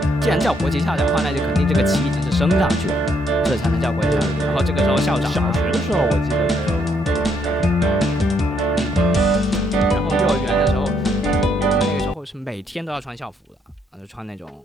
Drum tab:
CC |----------------|----------------|----------------|----------------|
HH |x-x-x-x-x-xxx-x-|x-x-x-xxx-x-x-x-|x-x-x-x-x-xxx-x-|x-x-x-xxx-x-x-x-|
SD |----o-------oo--|----o-------oo--|----o-------o---|----o-------o---|
BD |o-----o---o-----|o-o-----o-o-----|o-----o---o-----|o-o-----o-o-----|

CC |----------------|----------------|x---------------|----------------|
HH |x-x-x-x-x-xxx-x-|x-x-x-xxx-x-x-x-|x-xxx-x-x-xxx-x-|x-x-x-xxx-xxx-x-|
SD |----o-------o---|----o-------o---|----o-------o---|----o-------o---|
BD |o-----o---o-----|o-o---o-o-----o-|o------oo-------|o------oo-------|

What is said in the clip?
既然叫国旗下讲话，那就肯定这个旗已经是升上去了，所以才能叫国旗下讲话。对对对对然后这个时候校长、啊、小学的时候，我记得才有什么国旗下讲话还是什么的。嗯嗯嗯，对。然后幼儿园的哦时候，我我们那个时候是每天都要穿校服的，啊，就穿那种